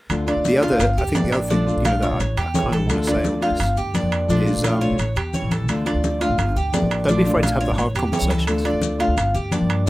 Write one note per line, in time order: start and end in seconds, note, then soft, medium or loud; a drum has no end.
0.10 0.35 D2 medium
0.10 0.27 D3 medium
0.10 0.27 A3 medium
0.10 0.27 D4 medium
0.10 0.25 F4 medium
0.10 high conga soft
0.10 high timbale medium
0.10 maracas medium
0.27 0.62 A3 medium
0.27 0.62 D4 medium
0.27 0.61 F4 medium
0.27 0.61 D5 medium
0.27 high conga soft
0.27 high timbale medium
0.27 maracas soft
0.36 0.69 D2 medium
0.45 high conga medium
0.45 maracas medium
0.62 0.79 A3 medium
0.62 0.79 D4 medium
0.62 0.79 F4 medium
0.62 0.97 F4 medium
0.62 high conga soft
0.62 high timbale medium
0.62 maracas soft
0.71 0.79 D2 medium
0.79 0.96 G1 medium
0.79 muted nylon-string guitar stroke medium
0.79 high conga soft
0.79 high timbale medium
0.79 maracas medium
0.97 1.14 D2 medium
0.97 1.15 G4 medium
0.97 high conga soft
0.97 maracas soft
1.14 1.48 F3 soft
1.14 1.49 A#3 soft
1.14 1.50 D4 soft
1.14 1.50 G4 soft
1.14 1.49 D5 medium
1.14 high conga medium
1.14 high timbale medium
1.14 low timbale medium
1.14 maracas medium
1.23 1.49 A1 medium
1.32 high timbale medium
1.32 maracas soft
1.49 1.74 A#1 medium
1.49 1.66 F3 medium
1.49 1.67 A3 medium
1.49 1.84 D4 medium
1.49 1.66 D4 medium
1.49 1.65 F4 medium
1.49 high conga soft
1.49 maracas medium
1.66 2.02 A3 medium
1.66 2.02 D4 medium
1.66 2.01 F4 medium
1.66 high conga soft
1.66 maracas soft
1.75 2.09 A#1 medium
1.85 2.02 F4 medium
1.85 high conga loud
1.85 high timbale loud
1.85 maracas medium
2.02 2.20 A3 medium
2.02 2.19 D4 medium
2.02 2.19 F4 medium
2.02 2.36 C#5 medium
2.02 high conga soft
2.02 maracas soft
2.10 2.19 A#1 medium
2.19 2.36 A1 medium
2.19 muted nylon-string guitar stroke medium
2.19 high conga soft
2.19 high timbale medium
2.19 maracas medium
2.37 2.54 E2 medium
2.37 2.54 G4 medium
2.37 high conga soft
2.37 high timbale medium
2.37 maracas soft
2.54 2.89 E3 soft
2.54 2.89 G3 medium
2.54 2.89 C#4 soft
2.54 2.90 E4 medium
2.54 2.72 C#5 medium
2.54 high conga medium
2.54 low timbale medium
2.54 maracas medium
2.63 2.89 A1 medium
2.72 3.06 A4 medium
2.72 high conga medium
2.72 high timbale medium
2.72 maracas soft
2.89 3.14 D2 medium
2.89 3.06 D3 medium
2.89 3.07 A3 medium
2.89 3.07 D4 medium
2.89 3.06 F4 medium
2.89 high conga soft
2.89 high timbale medium
2.89 maracas medium
3.07 3.42 A3 medium
3.07 3.41 D4 medium
3.07 3.40 F4 medium
3.07 3.41 D5 medium
3.07 high conga soft
3.07 high timbale medium
3.07 maracas soft
3.15 3.49 D2 medium
3.24 high conga loud
3.24 maracas medium
3.41 3.59 A3 medium
3.41 3.58 D4 medium
3.41 3.58 F4 medium
3.41 3.76 F4 medium
3.41 high conga soft
3.41 high timbale medium
3.41 maracas soft
3.50 3.59 D2 medium
3.59 3.76 G1 medium
3.59 muted nylon-string guitar stroke medium
3.59 high conga soft
3.59 high timbale medium
3.59 maracas medium
3.77 3.93 D2 medium
3.77 3.94 G4 medium
3.77 high conga soft
3.77 maracas soft
3.94 4.27 F3 medium
3.94 4.28 A#3 soft
3.94 4.28 D4 medium
3.94 4.29 G4 medium
3.94 4.29 D5 medium
3.94 high conga medium
3.94 high timbale medium
3.94 maracas medium
4.03 4.30 F2 medium
4.12 high conga soft
4.12 high timbale loud
4.12 maracas soft
4.28 4.54 A#1 medium
4.28 4.46 F3 medium
4.28 4.46 A3 medium
4.28 4.46 D4 medium
4.28 4.64 D4 medium
4.28 4.45 F4 medium
4.28 maracas medium
4.46 4.81 A3 medium
4.46 4.80 D4 medium
4.46 4.79 F4 medium
4.46 high conga soft
4.46 maracas soft
4.55 4.88 A#1 medium
4.64 4.81 F4 medium
4.64 high conga loud
4.64 high timbale loud
4.64 maracas medium
4.81 4.98 A3 medium
4.81 4.98 D4 medium
4.81 4.98 F4 medium
4.81 5.15 C#5 medium
4.81 maracas soft
4.90 4.98 A#1 medium
4.98 5.15 A1 medium
4.98 muted nylon-string guitar stroke medium
4.98 high conga soft
4.98 high timbale medium
4.98 maracas medium
5.16 5.33 E2 medium
5.16 5.33 G4 medium
5.16 high conga soft
5.16 high timbale medium
5.16 maracas soft
5.33 5.68 E3 soft
5.33 5.68 G3 soft
5.33 5.69 C#4 soft
5.33 5.69 E4 medium
5.33 5.51 C#5 medium
5.33 high conga medium
5.33 maracas medium
5.42 5.68 A1 medium
5.51 5.85 A4 medium
5.51 high conga medium
5.51 high timbale medium
5.51 maracas soft
5.68 5.93 D2 medium
5.68 5.85 D3 medium
5.68 5.86 A3 medium
5.68 5.86 D4 medium
5.68 5.84 F4 medium
5.68 high conga soft
5.68 high timbale medium
5.68 maracas medium
5.86 6.21 A3 medium
5.86 6.21 D4 medium
5.86 6.20 F4 medium
5.86 6.20 D5 medium
5.86 high conga soft
5.86 high timbale medium
5.86 maracas soft
5.94 6.28 D2 medium
6.04 high conga medium
6.04 maracas medium
6.21 6.39 A3 medium
6.21 6.38 D4 medium
6.21 6.38 F4 medium
6.21 6.55 F4 medium
6.21 high timbale medium
6.21 maracas soft
6.29 6.37 G#1 medium
6.38 6.55 G1 loud
6.38 muted nylon-string guitar stroke medium
6.38 high conga soft
6.38 high timbale medium
6.38 maracas medium
6.56 6.73 D2 medium
6.56 6.73 G4 medium
6.56 high conga soft
6.56 maracas soft
6.72 7.06 F3 soft
6.72 7.08 A#3 medium
6.72 7.08 D4 medium
6.72 7.08 G4 medium
6.72 7.08 D5 medium
6.72 high conga medium
6.72 high timbale medium
6.72 low timbale medium
6.72 maracas medium
6.82 7.08 A1 medium
6.91 high conga soft
6.91 high timbale loud
6.91 maracas soft
7.07 7.33 A#1 medium
7.07 7.24 F3 medium
7.07 7.25 A3 medium
7.07 7.42 D4 medium
7.07 7.25 D4 medium
7.07 7.24 F4 medium
7.07 high conga soft
7.07 maracas medium
7.25 7.60 A3 medium
7.25 7.60 D4 medium
7.25 7.59 F4 medium
7.25 high conga soft
7.25 maracas soft
7.34 7.67 A#1 medium
7.43 7.60 F4 medium
7.43 high conga loud
7.43 high timbale medium
7.43 maracas medium
7.60 7.77 A3 medium
7.60 7.77 D4 medium
7.60 7.77 F4 medium
7.60 7.94 C#5 medium
7.60 high conga soft
7.60 maracas soft
7.69 7.77 G#1 medium
7.77 7.94 A1 loud
7.77 muted nylon-string guitar stroke medium
7.77 high conga soft
7.77 high timbale medium
7.77 maracas medium
7.95 8.12 E2 medium
7.95 8.12 G4 medium
7.95 high conga soft
7.95 high timbale medium
7.95 maracas soft
8.12 8.46 E3 soft
8.12 8.47 G3 soft
8.12 8.47 C#4 soft
8.12 8.48 E4 medium
8.12 8.30 C#5 medium
8.12 high conga medium
8.12 low timbale medium
8.12 maracas medium
8.21 8.47 C#2 medium
8.30 8.64 A4 medium
8.30 high conga medium
8.30 high timbale medium
8.30 maracas soft
8.47 8.72 D2 medium
8.47 8.64 D3 medium
8.47 8.64 A3 medium
8.47 8.64 D4 medium
8.47 8.63 F4 medium
8.47 high timbale loud
8.47 maracas medium
8.64 9.00 A3 medium
8.64 8.99 D4 medium
8.64 8.98 F4 medium
8.64 8.99 D5 medium
8.64 high conga soft
8.64 high timbale medium
8.64 maracas soft
8.73 9.06 D2 medium
8.82 high conga loud
8.82 maracas medium
8.99 9.17 A3 medium
8.99 9.16 D4 medium
8.99 9.16 F4 medium
8.99 9.34 F4 medium
8.99 high conga soft
8.99 high timbale medium
8.99 maracas soft
9.08 9.16 D2 medium
9.16 9.34 G1 loud
9.16 muted nylon-string guitar stroke medium
9.16 high conga soft
9.16 high timbale medium
9.16 maracas medium
9.34 9.51 D2 medium
9.34 9.51 G4 medium
9.34 high conga soft
9.34 maracas soft
9.51 9.85 F3 medium
9.51 9.86 A#3 medium
9.51 9.86 D4 medium
9.51 9.87 G4 soft
9.51 9.86 D5 medium
9.51 high conga medium
9.51 high timbale medium
9.51 maracas medium
9.61 9.88 G2 medium
9.69 high conga soft
9.69 high timbale loud
9.69 maracas soft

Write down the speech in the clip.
The other, I think, the other thing you know that I, I kind of want to say on this is, um, don't be afraid to have the hard conversations.